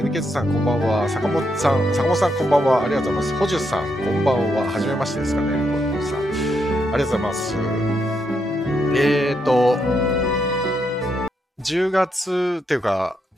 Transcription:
Already playing: G2 D3 G3 B3 D4 G4 B4
0.01 D3 G3 B3
0.21 G2 D4
0.27 B3
0.32 D4
0.36 G4
0.41 G1 G2 D4 D5
0.80 G3 B3 E4 E5 G5
1.01 F#4 F#5
1.21 G3 B3 G4 E5 G5
1.41 A4 A5
1.59 G1 G2 B4 D5 B5
1.99 G3 B3 D5
2.39 G3 B3 G4 E5 G5
2.61 D3
2.66 C4
2.70 D4
2.75 D2 F#4 A4 F#5
2.79 D2 F#4 D5 F#5
3.18 A3 C4
3.59 A3 C4 F#4 F#5
3.79 G2
3.84 B3
3.88 D4
3.93 G4
3.97 G1 G2 G4 B4 G5
4.36 G3 B3 E4 G4 E5
4.76 G3 B3 D4 D5
4.97 D3
5.02 A3
5.06 D4
5.11 D4 F#4
5.15 D2 D3 D4 A4 D5
5.53 F#3 A3 B4
5.93 F#3 A3 F#4 A4 F#5
6.11 G4 G5
6.31 D2 A4 A5
6.70 F#3 A3 F#4
7.10 F#3 A3 F#4 D5 F#5
7.31 A2
7.36 A3
7.40 C#4
7.45 A2 E4 G4 E5
7.49 A1 C#5
7.88 G3 C#4 C#5
8.27 G3 C#4 E4 E5
8.48 D3
8.52 A3
8.57 D4
8.61 F#4 A4
8.66 D2 D3 F#4 D5 F#5
9.03 A3 D4 D5
9.24 C4 C5
9.44 A3 B3 D4 B4
9.65 C3
9.70 F#3
9.75 D4
9.79 A4
9.83 C2 C3 B4 E5 B5
10.22 F#3 D4 D5
10.63 F#3 D4 E5
11.01 C2 C3 A4 D5 A5

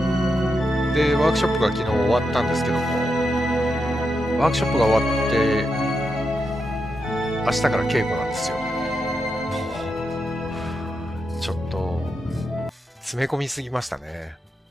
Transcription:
Already playing: C2 C3 E3 F#3 C4 E4 F#4 C5 E5 F#6
0.39 C5
0.60 A3 E4 A4 E5 A6
1.25 C5
1.68 E4
1.85 E2 B2 G#3 B3 E4 G#4 B4 E5 G#5 B6
2.10 G#3
2.31 E4
2.75 G#4
3.16 D#2 G#4
3.38 G#5
3.59 F#4
3.99 G#4
4.43 C#2 C#3 C#4 G#4 C#5 E5 C#7
4.64 C#4
4.83 G#3 D#5
5.08 E4
5.27 E5
5.51 G#4
5.70 B1 C#4 G#4 C#5 F#5 C#7
6.16 E5
6.37 G#4
6.60 G#5
6.82 E4
7.01 A1 A2 A3 E4 A4 F#5 A6
7.25 E3
7.46 A3 B3 B4 B6
7.70 E4
8.14 A4
8.33 F#1 A3 C4 E4 C5 C7
8.37 E5
8.81 D#5
9.05 A4
9.27 E5
9.51 E4
9.71 E1 E2 E3 G#3 E4 B4 E5 G#5 E6
9.80 E2
9.88 E2
9.96 E2 B2
10.04 E2
10.12 E2
10.20 E2 G#3
10.28 E2
10.35 E2
10.41 E2 E4
10.59 E2
10.64 E2 G#5
10.75 E2
10.82 E2
10.87 E2 G#4
10.98 E2
11.06 E2 B4
11.13 E2
11.22 E2
11.29 E2 B5
11.38 E2
11.46 E2
11.53 E2 C#5
11.61 E2
11.69 E2
11.77 E2 G#4
11.85 E2
11.94 E2
12.00 E2 D#5
12.09 E2
12.16 E2
12.25 E2 E4
12.33 E2
12.44 E2 G#3 E4 G#4
12.48 E4 E5

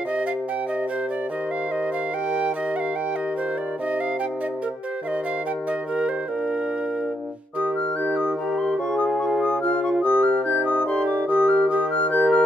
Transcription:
0.05 C3 G4 D#5
0.27 F5
0.48 G4 G5
0.68 D#5
0.89 G4 C5
1.10 D5
1.29 D#3 G4 C5 D#5
1.51 F5
1.70 G4 D#5
1.93 F5
2.13 G4 A#4 G5
2.55 G4 D#5
2.76 F5 F#5
2.96 G4 G5
3.16 D#5
3.37 F4 C5
3.58 D5
3.79 C3 D#4 G4 D#5
4.00 F5
4.19 D#4 G4 G5
4.41 D#5
4.62 G4 A#4
4.83 C5
5.03 D#3 G4 C5 F5
5.08 D#5
5.25 F5
5.45 G4 A#4 G5
5.67 D#5
5.86 G4 A#4
6.09 C5
6.28 A#2 D4 A#4
7.54 D#3 G4 D#6
7.75 F6
7.95 D#4 G4 G6
8.16 D#6
8.36 G4 A#5
8.58 C6
8.78 C#3 F4 G#4 C#6
8.98 D#6
9.19 F4 C#6
9.41 D#6
9.61 F4 F6
9.83 C#6
10.02 C3 G4 D#6
10.23 F6
10.44 D#4 G4 G6
10.65 D#6
10.87 D3 G4 C6
11.06 D6
11.28 D#3 G4 D#6
11.48 F6
11.69 G4 D#6
11.90 F6
12.10 G4 A#4 G6
12.31 F6

